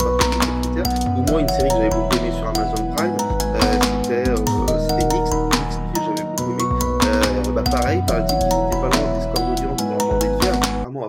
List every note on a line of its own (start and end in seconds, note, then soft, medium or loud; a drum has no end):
0.00 0.20 B1 loud
0.00 0.43 B2 medium
0.00 2.94 F#3 medium
0.00 1.26 B3 medium
0.00 1.24 D#4 medium
0.00 0.81 B4 loud
0.00 4.64 B4 medium
0.00 0.17 B5 medium
0.00 closed hi-hat medium
0.20 0.82 B1 loud
0.20 0.84 B3 loud
0.20 0.39 A#5 medium
0.20 snare loud
0.20 clap medium
0.20 closed hi-hat medium
0.32 snare medium
0.42 1.28 B2 medium
0.42 0.83 G#5 medium
0.42 snare loud
0.42 clap medium
0.42 closed hi-hat medium
0.63 closed hi-hat medium
0.85 1.05 B1 loud
0.85 1.05 B3 loud
0.85 1.25 F#5 medium
0.85 closed hi-hat soft
0.90 closed hi-hat medium
0.96 closed hi-hat medium
1.01 closed hi-hat medium
1.06 1.27 F#2 loud
1.06 1.27 B3 medium
1.27 1.50 E1 loud
1.27 1.47 E3 medium
1.27 4.65 B3 medium
1.27 2.96 E4 medium
1.27 2.51 C#5 loud
1.27 1.45 E5 medium
1.27 closed hi-hat medium
1.48 1.59 G#1 loud
1.48 1.69 E3 medium
1.48 1.66 F#5 medium
1.48 closed hi-hat soft
1.60 1.90 E1 loud
1.60 closed hi-hat medium
1.70 2.10 E3 medium
1.70 1.87 A#5 medium
1.70 closed hi-hat medium
1.91 2.94 E1 loud
1.91 2.54 E4 loud
1.91 2.09 B5 medium
2.12 2.97 E3 medium
2.12 2.53 E5 medium
2.12 snare loud
2.12 clap medium
2.12 closed hi-hat medium
2.55 2.75 E4 loud
2.55 2.95 F#5 medium
2.55 closed hi-hat medium
2.76 2.98 E4 medium
2.76 closed hi-hat medium
2.98 3.18 G#2 medium
2.98 4.66 G#3 medium
2.98 6.35 D#4 medium
2.98 4.21 B4 loud
2.98 3.15 G#5 medium
2.98 closed hi-hat medium
3.19 3.39 G#2 medium
3.19 3.36 A#5 medium
3.19 closed hi-hat medium
3.30 3.60 G#1 loud
3.40 3.81 G#2 medium
3.40 3.57 G#5 medium
3.40 closed hi-hat medium
3.61 4.02 G#1 loud
3.61 4.23 B3 medium
3.61 3.79 F#5 medium
3.61 snare loud
3.61 clap medium
3.61 open hi-hat medium
3.73 snare medium
3.82 4.68 G#2 medium
3.82 4.43 G#5 medium
3.82 snare loud
3.82 clap medium
3.82 closed hi-hat medium
4.04 closed hi-hat medium
4.25 4.46 G#1 loud
4.25 4.45 B3 loud
4.25 closed hi-hat medium
4.37 closed hi-hat medium
4.47 4.57 G#2 loud
4.47 4.68 B3 medium
4.47 4.64 A#5 medium
4.47 open hi-hat medium
4.58 4.68 G#1 loud
4.68 4.91 D#1 loud
4.68 4.87 D#3 medium
4.68 6.37 F#3 medium
4.68 6.37 A#3 medium
4.68 5.92 A#4 loud
4.68 6.37 A#4 medium
4.68 4.85 D#5 medium
4.68 closed hi-hat medium
4.89 5.00 C#1 loud
4.89 5.09 D#3 medium
4.89 5.07 F#5 medium
4.89 closed hi-hat soft
5.01 5.31 D#1 loud
5.01 closed hi-hat medium
5.10 5.51 D#3 medium
5.10 5.28 A#5 medium
5.10 closed hi-hat medium
5.32 5.93 D#1 loud
5.32 5.94 D#4 medium
5.32 5.49 B5 medium
5.52 6.38 D#3 medium
5.52 5.93 G#5 medium
5.52 snare loud
5.52 clap medium
5.52 closed hi-hat medium
5.95 6.15 D#4 loud
5.95 6.35 A#5 medium
5.95 closed hi-hat medium
6.16 6.38 D#4 medium
6.16 closed hi-hat medium
6.38 6.58 B2 medium
6.38 9.75 F#3 medium
6.38 10.85 B3 medium
6.38 8.07 D#4 medium
6.38 7.62 B4 loud
6.38 10.85 B4 medium
6.38 6.55 B5 medium
6.38 closed hi-hat medium
6.59 6.79 B2 medium
6.59 6.77 C#6 medium
6.59 closed hi-hat medium
6.71 7.01 B1 loud
6.81 7.22 B2 medium
6.81 6.98 B5 medium
6.81 closed hi-hat medium
7.01 7.63 B1 loud
7.01 7.64 B3 medium
7.01 7.19 A#5 medium
7.01 snare loud
7.01 clap medium
7.01 closed hi-hat medium
7.13 snare medium
7.23 8.08 B2 medium
7.23 7.63 G#5 medium
7.23 snare loud
7.23 clap loud
7.23 closed hi-hat medium
7.44 closed hi-hat medium
7.66 7.86 B1 loud
7.66 7.86 B3 loud
7.66 8.06 F#5 medium
7.66 closed hi-hat soft
7.71 closed hi-hat medium
7.77 closed hi-hat medium
7.82 closed hi-hat medium
7.87 8.08 F#2 loud
7.87 8.08 B3 medium
8.08 8.31 E1 loud
8.08 8.28 E3 medium
8.08 9.77 E4 medium
8.08 9.32 C#5 loud
8.08 8.25 E5 medium
8.08 closed hi-hat medium
8.29 8.40 G#1 loud
8.29 8.50 E3 medium
8.29 8.47 F#5 medium
8.29 closed hi-hat soft
8.41 8.71 E1 loud
8.41 closed hi-hat medium
8.51 8.91 E3 medium
8.51 8.68 A#5 medium
8.51 closed hi-hat medium
8.72 9.75 E1 loud
8.72 9.35 E4 loud
8.72 8.90 B5 medium
8.93 9.78 E3 medium
8.93 9.34 E5 medium
8.93 snare loud
8.93 clap medium
8.93 closed hi-hat medium
9.36 9.56 E4 loud
9.36 9.76 F#5 medium
9.36 closed hi-hat medium
9.57 9.78 E4 medium
9.57 closed hi-hat medium
9.78 9.98 G#2 medium
9.78 10.85 G#3 medium
9.78 10.85 D#4 medium
9.78 10.85 B4 loud
9.78 9.96 G#5 medium
9.78 closed hi-hat medium
10.00 10.20 G#2 medium
10.00 10.17 A#5 medium
10.00 closed hi-hat medium
10.11 10.41 G#1 loud
10.21 10.62 G#2 medium
10.21 10.38 G#5 medium
10.21 closed hi-hat medium
10.41 10.85 G#1 loud
10.41 10.85 B3 medium
10.41 10.60 F#5 medium
10.41 snare loud
10.41 clap medium
10.41 open hi-hat medium
10.54 snare medium
10.63 10.85 G#2 medium
10.63 10.85 G#5 loud
10.63 snare loud
10.63 clap loud
10.63 closed hi-hat medium